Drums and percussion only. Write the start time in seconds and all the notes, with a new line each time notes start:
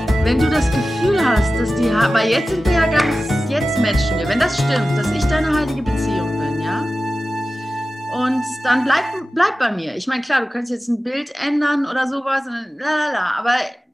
0.08 pandeiro, tamborim, shaker, surdo
0.19 surdo
0.25 pandeiro, shaker
0.39 surdo, pandeiro, shaker
0.54 pandeiro, shaker, surdo
0.61 surdo
0.72 pandeiro, shaker, surdo
0.89 pandeiro, shaker
1.03 pandeiro, surdo
1.18 pandeiro, shaker
1.36 pandeiro, shaker, surdo
1.53 pandeiro, shaker
1.68 pandeiro, shaker
1.83 pandeiro, shaker, surdo
2.01 pandeiro, shaker, surdo
2.18 pandeiro, shaker
2.32 pandeiro, shaker
2.47 pandeiro, shaker, surdo
2.65 pandeiro, shaker, surdo
2.82 pandeiro, shaker
2.96 pandeiro
3.11 pandeiro, shaker, surdo
3.29 pandeiro, shaker, surdo
3.46 pandeiro, shaker
3.61 pandeiro, shaker, surdo
3.76 pandeiro, shaker
3.93 pandeiro, shaker, surdo
4.10 pandeiro, shaker
4.25 pandeiro
4.40 pandeiro, shaker, surdo
4.58 pandeiro, shaker, surdo
4.74 pandeiro, shaker
4.89 pandeiro
5.04 pandeiro, shaker, surdo
5.22 pandeiro, shaker, surdo
5.38 pandeiro, shaker
5.53 pandeiro, shaker, surdo
5.68 pandeiro, shaker, surdo
5.86 surdo